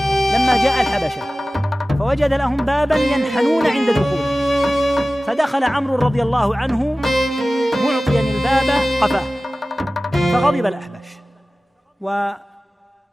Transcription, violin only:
0.00 1.55 G5 loud
2.94 3.25 C5 medium
3.28 3.59 A#4 medium
3.63 3.98 G#4 medium
3.97 5.68 C#5 loud
7.05 7.31 C5 loud
7.31 7.42 C5 medium
7.41 7.76 A#4 loud
7.74 8.08 C5 loud
8.10 9.76 C5 loud
10.13 10.45 F4 medium

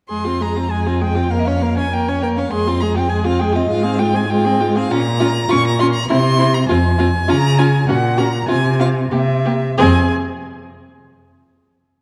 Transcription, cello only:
0.12 2.49 F2 soft
2.52 3.68 F2 medium
3.70 4.89 G#2 medium
4.91 5.44 A#2 medium
5.50 6.03 A#2 medium
6.09 6.62 C3 medium
6.69 7.22 F2 medium
7.30 7.82 C#3 medium
7.88 8.42 A#2 medium
8.49 9.05 C3 medium
9.12 9.70 C3 medium
9.79 10.14 F2 medium

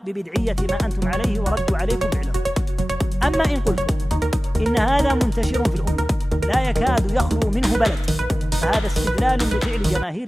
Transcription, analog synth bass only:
0.58 0.67 F#1 medium
0.69 0.78 F#1 medium
1.02 1.11 F#1 medium
1.13 1.22 F#1 medium
1.46 1.55 C#2 medium
1.57 1.66 F#1 medium
1.90 1.99 F#1 medium
2.01 2.10 F#1 medium
2.34 2.43 F#1 medium
2.45 2.54 F#1 medium
2.78 2.87 F#1 medium
2.90 2.98 F#1 medium
3.23 3.31 C#2 medium
3.34 3.42 F#1 medium
3.67 3.75 F#1 medium
3.78 3.86 F#1 medium
4.11 4.20 D#2 medium
4.22 4.31 D#2 medium
4.55 4.64 D#2 medium
4.66 4.75 D#2 medium
4.99 5.08 C#2 medium
5.10 5.19 D#2 medium
5.43 5.52 D#2 medium
5.54 5.63 D#2 medium
5.87 5.96 D#2 medium
5.98 6.07 D#2 medium
6.31 6.40 D#2 medium
6.42 6.51 D#2 medium
6.76 6.84 D#1 medium
6.87 6.95 D#2 medium
7.20 7.28 D#2 medium
7.31 7.39 D#2 medium
7.64 7.72 B1 medium
7.75 7.84 B1 medium
8.08 8.17 B1 medium
8.19 8.28 B1 medium
8.52 8.61 F#1 medium
8.63 8.72 B1 medium
8.96 9.05 B1 medium
9.07 9.16 B1 medium
9.40 9.49 B1 medium
9.51 9.60 B1 medium
9.84 9.93 B1 medium
9.95 10.03 B1 medium

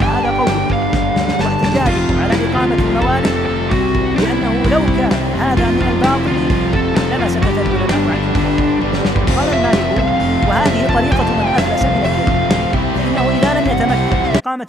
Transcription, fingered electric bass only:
0.01 0.16 G1 loud
0.23 0.38 G1 medium
0.47 0.62 G1 medium
0.69 0.85 G1 medium
0.93 1.08 G1 medium
1.16 1.31 D2 medium
1.39 1.55 G1 medium
1.62 1.86 E1 medium
1.86 2.08 F1 medium
2.09 2.31 F1 medium
2.33 2.54 F1 medium
2.56 2.78 D2 medium
2.78 3.00 C2 medium
3.02 3.24 F1 medium
3.25 3.47 F1 medium
3.49 3.70 F1 medium
3.72 4.15 C2 loud
4.19 4.40 C2 medium
4.42 4.63 C2 medium
4.65 5.08 C2 medium
5.11 5.33 C2 medium
5.33 5.57 F#1 medium
5.57 5.79 F1 loud
5.81 6.02 F1 loud
6.04 6.26 F1 medium
6.27 6.48 D2 medium
6.50 6.72 C2 medium
6.74 6.95 F1 medium
6.96 7.18 F1 medium
7.19 7.43 F1 medium
7.43 7.86 G1 medium
7.89 8.10 G1 medium
8.12 8.34 G1 medium
8.35 8.78 G1 medium
8.81 9.03 G1 medium
9.04 9.26 G1 medium
9.27 9.43 F1 medium
9.50 9.65 F1 loud
9.73 9.88 F1 medium
9.97 10.12 C2 medium
10.21 10.35 F1 loud
10.43 10.58 F1 medium
10.66 10.81 F1 medium
10.89 11.04 F1 medium
11.12 11.27 F1 loud
11.35 11.50 F1 medium
11.57 11.72 F1 medium
11.81 11.96 C2 medium
12.03 12.18 F1 loud
12.27 12.42 F1 medium
12.49 12.65 D1 medium
12.73 12.88 C2 medium
12.96 13.11 C2 loud
13.18 13.34 C2 loud
13.41 13.57 C2 medium
13.66 13.81 G1 medium
13.89 14.04 C2 medium
14.12 14.27 C2 medium
14.34 14.41 C2 medium

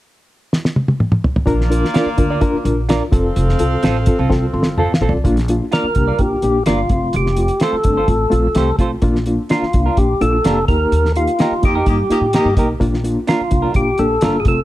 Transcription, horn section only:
1.46 2.86 A#3 medium
1.46 2.86 F4 medium
1.46 2.86 D5 medium
3.12 4.98 C4 medium
3.12 4.98 A4 medium
3.12 4.98 F5 medium
11.64 11.74 A#3 medium
11.64 11.73 G4 medium
11.64 11.73 D#5 medium
11.87 11.97 A#3 medium
11.87 11.97 G4 medium
11.87 11.97 D#5 medium
12.12 12.19 A#3 medium
12.12 12.19 G4 medium
12.12 12.19 D#5 medium
12.35 12.68 A#3 medium
12.35 12.68 G4 medium
12.35 12.68 D#5 medium

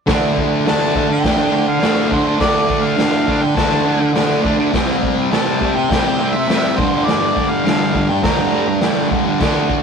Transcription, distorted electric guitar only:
0.07 0.65 D3 medium
0.07 0.67 A3 medium
0.07 0.68 D4 loud
0.65 0.95 D3 medium
0.65 0.96 A3 loud
0.65 0.98 D4 loud
0.95 1.23 D3 medium
0.95 1.10 A3 medium
0.95 1.09 D4 medium
1.10 muted distorted electric guitar stroke medium
1.24 1.51 D3 medium
1.24 1.40 A3 medium
1.24 1.36 D4 medium
1.37 1.55 D4 medium
1.42 1.53 A3 medium
1.52 1.79 D3 medium
1.52 1.67 A3 medium
1.52 1.66 D4 medium
1.68 muted distorted electric guitar stroke medium
1.80 2.08 D3 medium
1.80 2.10 A3 loud
1.80 2.12 D4 loud
2.10 2.37 D3 medium
2.10 2.27 A3 medium
2.10 2.23 D4 medium
2.24 2.41 D4 medium
2.28 2.39 A3 medium
2.38 2.96 D3 loud
2.38 2.98 A3 loud
2.38 3.00 D4 loud
2.97 3.26 D3 loud
2.97 3.28 A3 loud
2.97 3.29 D4 loud
3.27 3.54 D3 medium
3.27 3.42 A3 medium
3.27 3.42 D4 medium
3.43 muted distorted electric guitar stroke medium
3.55 3.85 D3 medium
3.55 3.73 A3 medium
3.55 3.70 D4 medium
3.71 3.87 A3 medium
3.71 3.88 D4 medium
3.86 4.12 D3 medium
3.86 4.00 A3 medium
3.86 4.00 D4 medium
4.01 muted distorted electric guitar stroke medium
4.13 4.42 D3 loud
4.13 4.44 A3 loud
4.13 4.45 D4 loud
4.43 4.71 D3 medium
4.43 4.60 A3 medium
4.43 4.56 D4 medium
4.57 4.72 A3 medium
4.57 4.71 D4 medium
4.72 5.29 C3 medium
4.72 5.32 G3 loud
4.72 5.32 C4 loud
5.31 5.58 C3 medium
5.31 5.61 G3 medium
5.31 5.62 C4 loud
5.60 5.88 C3 medium
5.60 5.75 G3 medium
5.60 5.74 C4 medium
5.76 muted distorted electric guitar stroke medium
5.89 6.18 C3 medium
5.89 6.07 G3 medium
5.89 6.04 C4 medium
6.05 6.20 G3 medium
6.05 6.21 C4 medium
6.19 6.47 C3 medium
6.19 6.34 G3 medium
6.19 6.33 C4 medium
6.34 muted distorted electric guitar stroke soft
6.48 6.75 C3 medium
6.48 6.76 G3 medium
6.48 6.77 C4 loud
6.78 7.06 G2 medium
6.78 6.95 D3 loud
6.78 6.91 G3 loud
6.93 7.08 D3 medium
6.93 7.10 G3 medium
7.07 7.63 G2 medium
7.07 7.65 D3 loud
7.07 7.67 G3 loud
7.64 7.92 G2 loud
7.64 7.94 D3 medium
7.64 7.96 G3 loud
7.94 8.22 G2 medium
7.94 8.09 D3 medium
7.94 8.08 G3 medium
8.09 muted distorted electric guitar stroke soft
8.23 8.50 G2 medium
8.23 8.39 D3 medium
8.23 8.36 G3 medium
8.37 8.52 D3 medium
8.37 8.53 G3 medium
8.51 8.80 G2 medium
8.51 8.67 D3 medium
8.51 8.66 G3 medium
8.67 muted distorted electric guitar stroke medium
8.81 9.09 G2 medium
8.81 9.11 D3 loud
8.81 9.13 G3 medium
9.10 9.38 G2 medium
9.10 9.28 D3 medium
9.10 9.24 G3 medium
9.25 9.39 D3 medium
9.25 9.38 G3 medium
9.40 9.83 D3 medium
9.40 9.83 A3 loud
9.40 9.83 D4 loud

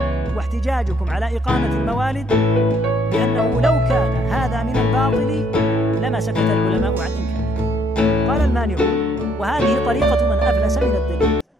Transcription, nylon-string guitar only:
0.00 0.24 C#3 medium
0.00 0.27 E3 medium
0.00 0.27 G#3 medium
0.00 0.27 B3 medium
0.00 0.27 E4 medium
0.26 0.59 C#3 medium
0.26 0.61 E3 medium
0.86 1.06 C#3 soft
0.86 1.09 E3 soft
1.07 1.40 C#3 medium
1.07 1.42 E3 medium
1.48 1.87 C#3 medium
1.48 1.89 E3 medium
1.48 1.89 G#3 medium
1.48 1.90 B3 medium
1.48 1.90 E4 medium
1.88 2.08 C#3 medium
1.88 2.11 E3 medium
2.09 2.28 C#3 soft
2.09 2.29 E3 soft
2.29 2.69 A2 medium
2.29 2.71 E3 medium
2.29 2.71 A3 medium
2.29 2.71 C#4 medium
2.29 2.72 E4 medium
2.70 3.03 A2 medium
2.70 3.05 E3 medium
3.11 3.50 A2 medium
3.11 3.52 E3 medium
3.11 3.53 A3 medium
3.11 3.53 C#4 medium
3.11 3.53 E4 medium
3.52 3.84 A2 soft
3.52 3.86 E3 medium
4.12 4.32 A2 soft
4.12 4.34 E3 soft
4.34 4.66 A2 soft
4.34 4.67 E3 medium
4.74 5.12 A2 medium
4.74 5.15 E3 medium
4.74 5.15 A3 medium
4.74 5.15 C#4 medium
4.74 5.15 E4 medium
5.14 5.32 A2 soft
5.14 5.36 E3 medium
5.34 5.52 A2 soft
5.34 5.53 E3 soft
5.53 5.92 A2 medium
5.53 5.95 E3 medium
5.53 5.95 A3 medium
5.53 5.95 C#4 medium
5.53 5.96 E4 medium
5.93 6.27 A2 medium
5.93 6.28 E3 medium
6.35 6.73 A2 medium
6.35 6.76 E3 medium
6.35 6.77 A3 medium
6.35 6.77 C#4 medium
6.35 6.77 E4 medium
6.74 7.08 A2 medium
6.74 7.09 E3 medium
7.36 7.55 A2 soft
7.36 7.58 E3 soft
7.56 7.89 A2 medium
7.56 7.90 E3 medium
7.96 8.37 A2 medium
7.96 8.36 E3 medium
7.96 8.38 A3 medium
7.96 8.38 C#4 medium
7.96 8.38 E4 medium
8.37 8.56 D3 medium
8.37 8.59 A3 medium
8.58 8.76 D3 soft
8.58 8.76 A3 soft
8.77 9.16 D3 medium
8.77 9.19 A3 medium
8.77 9.19 D4 medium
8.77 9.19 F#4 medium
9.17 9.51 D3 medium
9.17 9.52 A3 medium
9.58 9.98 D3 medium
9.58 10.00 A3 medium
9.58 10.00 D4 medium
9.58 10.01 F#4 medium
10.00 10.32 D3 medium
10.00 10.34 A3 medium
10.60 10.81 D3 soft
10.64 10.83 A3 soft
10.84 11.15 A3 medium
11.21 11.41 D3 medium
11.21 11.41 A3 medium
11.21 11.41 D4 medium
11.21 11.41 F#4 medium

